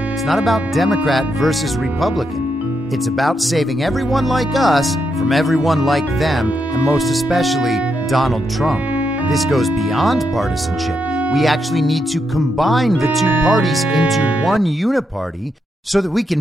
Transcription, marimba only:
0.11 0.33 C#4 medium
0.42 0.64 E4 medium
0.73 0.96 C#4 medium
1.05 1.27 E3 soft
1.36 1.58 D#4 medium
1.67 1.89 F#4 medium
1.99 2.21 E4 medium
2.30 2.52 C#4 medium
2.61 2.83 E4 medium
2.92 3.15 C#4 medium
3.24 3.47 E4 medium
3.56 3.78 D#4 medium
3.87 4.10 F#4 medium
4.19 4.41 E3 medium
4.50 4.73 C#4 medium
4.82 5.04 E3 medium
5.14 5.36 C#4 medium
5.45 5.67 E4 medium
5.76 5.98 D#4 medium
6.07 6.30 F#4 medium
6.38 6.61 E4 medium
6.70 6.92 C#4 medium
7.01 7.23 E4 medium
7.32 7.54 C#4 medium
7.63 7.85 E4 medium
7.94 8.16 D#5 medium
8.25 8.47 F#4 medium
8.56 8.78 E4 medium
8.87 9.09 C#4 medium
9.18 9.40 E3 medium
9.49 9.72 C#4 medium
9.81 10.03 E4 medium
10.11 10.34 D#5 medium
10.43 10.65 F#4 medium
10.74 10.97 E4 medium
11.05 11.28 C#4 medium
11.37 11.60 E4 medium
11.68 11.91 C#4 medium
12.00 12.23 E4 soft
12.32 12.55 D#4 medium
12.64 12.86 E4 medium
12.95 13.18 F#4 medium
13.27 13.49 E3 medium
13.58 13.80 F#4 medium
13.90 14.12 A4 medium
14.21 14.43 F#4 medium
14.52 14.57 A4 medium

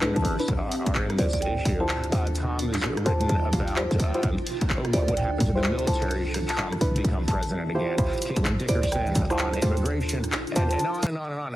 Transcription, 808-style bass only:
0.00 0.12 C2 loud
0.16 0.23 C2 loud
0.25 0.37 G1 loud
0.48 0.61 D2 loud
0.95 1.08 A1 medium
1.19 1.63 D2 medium
1.65 2.10 D2 medium
2.12 2.84 D#2 loud
2.83 2.95 A#1 medium
3.06 3.27 D#2 medium
3.29 3.87 D#2 loud
3.91 3.98 D#2 loud
4.00 4.12 D2 loud
4.23 4.36 D2 loud
4.70 4.83 A1 medium
4.93 5.38 D2 loud
5.40 5.85 D2 medium
5.87 6.59 C2 loud
6.58 6.70 G1 medium
6.81 7.02 C2 medium
7.04 7.27 C2 loud
7.28 7.40 G1 medium
7.98 8.11 D2 loud
8.45 8.58 A1 medium
8.69 9.13 D2 loud
9.15 9.60 D2 medium
9.62 10.34 D#2 loud
10.33 10.45 A#1 medium
10.56 10.77 D#2 medium
11.03 11.07 D#2 medium

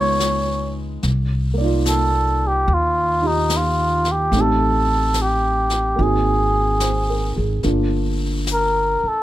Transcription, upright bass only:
0.00 0.99 C#2 medium
1.03 2.64 C2 medium
2.68 4.29 D#2 medium
4.32 5.93 A1 medium
5.99 7.33 G#1 medium
7.37 7.62 G#1 medium
7.64 8.99 G1 medium
9.03 muted upright bass stroke soft

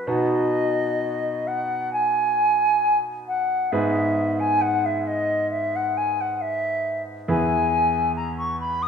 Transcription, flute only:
0.07 1.48 D#5 medium
1.47 1.92 F#5 medium
1.92 2.97 G#5 medium
3.27 3.73 F#5 medium
3.71 4.41 E5 medium
4.39 4.62 G#5 medium
4.61 4.87 F#5 medium
4.85 5.08 E5 medium
5.07 5.49 D#5 medium
5.50 5.77 E5 medium
5.75 5.98 F#5 medium
5.97 6.22 G#5 medium
6.20 6.42 F#5 medium
6.41 7.02 E5 medium
7.29 8.12 G#5 medium
8.16 8.37 A#5 medium
8.38 8.59 C#6 medium
8.60 8.83 B5 medium
8.82 8.88 D#6 medium

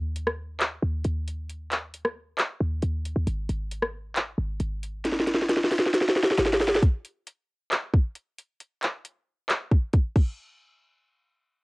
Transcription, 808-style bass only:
0.00 0.79 D#2 loud
0.82 1.04 D#2 loud
1.05 2.34 D#2 loud
2.60 2.82 D#2 loud
2.83 3.15 D#2 loud
3.16 3.27 D#2 loud
3.27 3.48 G#1 loud
3.49 4.35 G#1 loud
4.38 4.59 G#1 loud
4.60 5.90 G#1 loud
6.38 6.81 G#1 loud

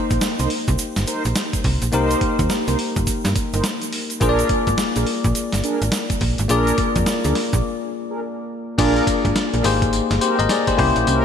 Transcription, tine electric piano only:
0.00 1.88 A#3 medium
0.00 1.89 D#4 medium
0.00 1.89 G4 medium
0.00 1.90 C5 medium
1.92 4.17 A#3 medium
1.92 4.17 D#4 medium
1.92 4.18 G4 medium
1.92 4.18 A#4 medium
4.20 6.45 A#3 medium
4.20 6.46 F4 medium
4.20 6.46 G#4 medium
4.20 4.30 C5 medium
4.29 6.49 D5 medium
6.48 8.74 A#3 medium
6.48 8.74 F4 medium
6.48 8.74 G#4 medium
6.48 8.75 D5 medium
8.78 9.62 A#3 medium
8.78 9.64 D4 medium
8.78 9.64 F4 medium
8.78 9.63 G#4 medium
8.78 9.64 D5 medium
9.63 10.75 A#3 medium
9.63 10.76 D#4 medium
9.63 10.20 G4 medium
9.63 10.20 G#4 medium
9.63 10.20 C5 medium
10.21 10.38 G4 medium
10.21 10.38 C5 medium
10.39 10.49 A#4 medium
10.39 10.49 D#5 medium
10.50 10.67 G#4 medium
10.50 10.67 D5 medium
10.68 10.77 G4 medium
10.68 10.78 C5 medium
10.77 11.24 A#3 medium
10.77 11.24 C#4 medium
10.77 11.24 E4 medium
10.77 11.24 G4 medium
10.77 11.24 C5 medium

